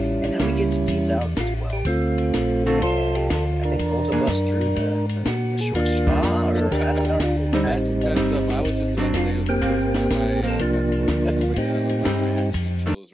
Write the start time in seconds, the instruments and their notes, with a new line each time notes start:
Already playing: tonewheel organ A1 G3 C#4 E4
0.23 tonewheel organ A1, ride
0.39 tonewheel organ C#2, hollow-body jazz guitar G3 A#3 C#4, kick, snare, hi-hat pedal, ride
0.72 ride
0.88 tonewheel organ E2, kick, ride
1.21 ride
1.36 tonewheel organ A1 F4, kick, snare, hi-hat pedal, ride
1.70 tonewheel organ G4, ride
1.85 tonewheel organ D2 A3 C4 F4, kick, ride
2.18 ride
2.33 tonewheel organ A#1, kick, snare, hi-hat pedal, ride
2.66 hollow-body jazz guitar D3 A3 C4 F4, tonewheel organ A4, ride
2.82 tonewheel organ C2 F4 A4 C5, kick, ride
3.15 tonewheel organ G4, ride
3.30 tonewheel organ D2 A4, kick, snare, hi-hat pedal, ride
3.63 tonewheel organ D4 A#4, ride
3.79 tonewheel organ E2, kick, ride
4.12 tonewheel organ E2, hollow-body jazz guitar E3 A#3 D4 G#4, ride
4.27 tonewheel organ F#2, kick, snare, hi-hat pedal, ride
4.61 ride
4.76 tonewheel organ G#2, kick, ride
5.09 ride
5.25 tonewheel organ A#2 F#4, kick, snare, hi-hat pedal, ride
5.59 tonewheel organ G#4, ride
5.74 tonewheel organ D#2 A#3 D4 F4, kick, ride
6.07 hollow-body jazz guitar D#3 G3 D4 F4, kick, ride
6.23 tonewheel organ F2, kick, snare, hi-hat pedal, ride
6.56 tonewheel organ A4, ride
6.71 tonewheel organ D#2 D4 G4 A#4, kick, ride
7.04 tonewheel organ G4, ride
7.20 tonewheel organ D2 F4, kick, snare, hi-hat pedal, ride
7.53 hollow-body jazz guitar G3 C4 D#4, tonewheel organ G3 C4 D#4, snare, ride
7.67 tonewheel organ A1
8.01 ride
8.15 tonewheel organ G1, hollow-body jazz guitar G3 C4 D#4, kick, snare, hi-hat pedal, ride
8.34 snare
8.49 snare, ride
8.65 tonewheel organ G#1, kick, ride
8.97 hollow-body jazz guitar F#3 C4 D4, snare, ride
9.14 tonewheel organ F1 F4, kick, snare, hi-hat pedal, ride
9.46 tonewheel organ A#3 C4 G4, ride
9.61 tonewheel organ G1, hollow-body jazz guitar F3 A#3 C4, kick, ride
9.94 snare, ride
10.10 tonewheel organ A1, kick, snare, hi-hat pedal, ride
10.43 hollow-body jazz guitar F3 A#3 C4, ride
10.48 tonewheel organ A4
10.59 tonewheel organ C2 F3 A#3 D4, kick, ride
10.92 ride
11.08 tonewheel organ D2, kick, snare, hi-hat pedal, ride
11.41 tonewheel organ F4, ride
11.54 tonewheel organ A2 C4 D#4 F4, kick, ride
11.58 tonewheel organ G4
11.89 ride
12.04 tonewheel organ G2, hollow-body jazz guitar G3 C4 D#4, kick, snare, hi-hat pedal, ride
12.38 ride
12.54 tonewheel organ F2, kick, ride
12.86 hollow-body jazz guitar D#3 A3 D4, ride